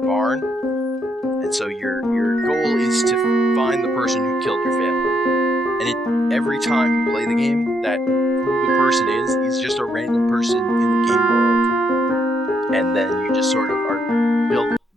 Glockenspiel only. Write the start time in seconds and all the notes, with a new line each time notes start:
0.25 G6
2.25 F#6
2.38 A#6
2.53 C7
6.67 C7
8.69 G#6
11.10 F6
13.51 C7
14.72 G6